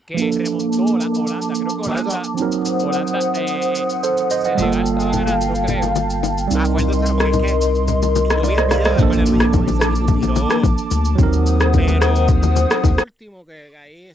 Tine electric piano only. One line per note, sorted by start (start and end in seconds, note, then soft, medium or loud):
0.14 2.32 F3 medium
0.14 2.33 A#3 medium
0.19 2.35 D4 medium
0.19 2.36 A4 medium
2.35 2.43 F3 medium
2.35 4.54 C4 medium
2.40 4.56 F#3 medium
2.40 4.55 D#4 medium
2.40 4.02 A#4 medium
4.03 4.30 A4 medium
4.03 4.29 C5 medium
4.31 4.45 C5 medium
4.31 4.44 D#5 medium
4.45 4.72 D#5 soft
4.45 4.71 F#5 medium
4.55 6.45 G3 medium
4.55 4.64 A3 medium
4.60 6.50 A#3 medium
4.60 6.48 F4 medium
4.60 6.49 A4 medium
6.47 8.65 G3 medium
6.47 8.67 C4 medium
6.53 8.68 D#4 medium
6.53 8.42 A#4 medium
8.44 8.58 A#4 medium
8.44 8.57 D5 medium
8.58 8.71 C5 medium
8.58 8.71 D#5 medium
8.72 8.85 D5 medium
8.72 8.85 F5 medium
8.86 9.12 C5 medium
8.86 9.12 D#5 medium
8.95 11.13 F3 medium
8.95 11.14 A#3 medium
9.00 11.16 D4 medium
9.00 11.17 A4 medium
11.15 13.04 F#3 medium
11.15 13.04 C4 medium
11.20 13.04 D#4 medium
11.20 13.04 A#4 medium